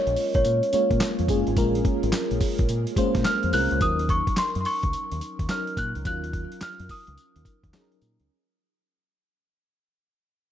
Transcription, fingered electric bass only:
0, 0, Header, 1, 3, 480
1, 0, Start_track
1, 0, Tempo, 560748
1, 1340, Time_signature, 4, 2, 24, 8
1, 9003, End_track
2, 0, Start_track
2, 0, Title_t, "Fingered electric bass"
2, 0, Program_c, 0, 33
2, 60, Note_on_c, 0, 34, 87
2, 130, Note_off_c, 0, 34, 0
2, 301, Note_on_c, 0, 34, 93
2, 370, Note_off_c, 0, 34, 0
2, 386, Note_on_c, 0, 46, 114
2, 515, Note_off_c, 0, 46, 0
2, 779, Note_on_c, 0, 46, 94
2, 849, Note_off_c, 0, 46, 0
2, 1024, Note_on_c, 0, 41, 89
2, 1091, Note_off_c, 0, 41, 0
2, 1101, Note_on_c, 0, 30, 97
2, 1232, Note_off_c, 0, 30, 0
2, 1263, Note_on_c, 0, 32, 90
2, 1331, Note_off_c, 0, 32, 0
2, 1344, Note_on_c, 0, 34, 111
2, 1545, Note_off_c, 0, 34, 0
2, 1741, Note_on_c, 0, 32, 87
2, 1810, Note_off_c, 0, 32, 0
2, 1980, Note_on_c, 0, 34, 79
2, 2049, Note_off_c, 0, 34, 0
2, 2220, Note_on_c, 0, 34, 98
2, 2289, Note_off_c, 0, 34, 0
2, 2307, Note_on_c, 0, 46, 111
2, 2435, Note_off_c, 0, 46, 0
2, 2698, Note_on_c, 0, 46, 90
2, 2768, Note_off_c, 0, 46, 0
2, 2944, Note_on_c, 0, 41, 80
2, 3012, Note_off_c, 0, 41, 0
2, 3027, Note_on_c, 0, 36, 98
2, 3155, Note_off_c, 0, 36, 0
2, 3183, Note_on_c, 0, 37, 84
2, 3251, Note_off_c, 0, 37, 0
2, 3262, Note_on_c, 0, 39, 102
2, 3595, Note_off_c, 0, 39, 0
2, 3902, Note_on_c, 0, 42, 83
2, 3971, Note_off_c, 0, 42, 0
2, 4141, Note_on_c, 0, 37, 95
2, 4210, Note_off_c, 0, 37, 0
2, 4383, Note_on_c, 0, 39, 93
2, 4451, Note_off_c, 0, 39, 0
2, 4619, Note_on_c, 0, 39, 90
2, 4689, Note_off_c, 0, 39, 0
2, 4943, Note_on_c, 0, 46, 97
2, 5073, Note_off_c, 0, 46, 0
2, 5100, Note_on_c, 0, 37, 86
2, 5170, Note_off_c, 0, 37, 0
2, 5183, Note_on_c, 0, 39, 106
2, 5516, Note_off_c, 0, 39, 0
2, 5819, Note_on_c, 0, 42, 80
2, 5889, Note_off_c, 0, 42, 0
2, 6060, Note_on_c, 0, 37, 97
2, 6129, Note_off_c, 0, 37, 0
2, 6301, Note_on_c, 0, 39, 93
2, 6370, Note_off_c, 0, 39, 0
2, 6538, Note_on_c, 0, 39, 89
2, 6608, Note_off_c, 0, 39, 0
2, 6864, Note_on_c, 0, 46, 99
2, 6994, Note_off_c, 0, 46, 0
2, 7022, Note_on_c, 0, 37, 85
2, 7090, Note_off_c, 0, 37, 0
2, 9003, End_track
3, 0, Start_track
3, 0, Title_t, "Muted fingered electric bass strokes"
3, 627, Note_on_c, 9, 29, 44
3, 713, Note_off_c, 9, 29, 0
3, 2541, Note_on_c, 9, 29, 47
3, 2627, Note_off_c, 9, 29, 0
3, 3748, Note_on_c, 9, 29, 51
3, 3833, Note_off_c, 9, 29, 0
3, 5665, Note_on_c, 9, 29, 55
3, 5751, Note_off_c, 9, 29, 0
3, 9003, End_track
0, 0, End_of_file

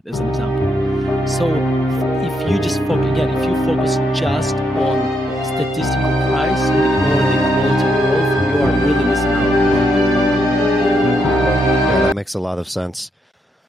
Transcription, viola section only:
0, 0, Header, 1, 2, 480
1, 0, Start_track
1, 0, Key_signature, -3, "minor"
1, 0, Tempo, 947867
1, 62, Time_signature, 3, 2, 24, 8
1, 1019, Tempo, 887574
1, 1979, Tempo, 972447
1, 2459, Tempo, 1039861
1, 2939, Tempo, 931677
1, 4379, Tempo, 881057
1, 6301, End_track
2, 0, Start_track
2, 0, Title_t, "Viola section"
2, 0, Program_c, 0, 48
2, 62, Note_on_c, 0, 67, 33
2, 63, Note_on_c, 0, 63, 34
2, 291, Note_off_c, 0, 63, 0
2, 308, Note_on_c, 0, 65, 33
2, 526, Note_off_c, 0, 67, 0
2, 542, Note_on_c, 0, 67, 35
2, 1007, Note_off_c, 0, 67, 0
2, 1012, Note_on_c, 0, 70, 35
2, 1013, Note_on_c, 0, 63, 34
2, 1019, Note_off_c, 0, 65, 0
2, 1260, Note_on_c, 0, 68, 37
2, 1261, Note_off_c, 0, 70, 0
2, 1489, Note_off_c, 0, 63, 0
2, 1495, Note_on_c, 0, 67, 42
2, 1496, Note_on_c, 0, 63, 42
2, 1499, Note_off_c, 0, 68, 0
2, 1965, Note_off_c, 0, 67, 0
2, 1966, Note_off_c, 0, 63, 0
2, 1975, Note_on_c, 0, 62, 48
2, 1977, Note_on_c, 0, 67, 48
2, 2447, Note_off_c, 0, 62, 0
2, 2448, Note_off_c, 0, 67, 0
2, 2454, Note_on_c, 0, 67, 42
2, 2455, Note_on_c, 0, 60, 42
2, 2834, Note_off_c, 0, 67, 0
2, 2842, Note_off_c, 0, 60, 0
2, 2935, Note_on_c, 0, 63, 43
2, 2936, Note_on_c, 0, 55, 42
2, 4356, Note_off_c, 0, 63, 0
2, 4376, Note_on_c, 0, 62, 46
2, 5784, Note_off_c, 0, 55, 0
2, 5802, Note_on_c, 0, 55, 52
2, 5802, Note_on_c, 0, 63, 53
2, 5807, Note_off_c, 0, 62, 0
2, 6301, Note_off_c, 0, 55, 0
2, 6301, Note_off_c, 0, 63, 0
2, 6301, End_track
0, 0, End_of_file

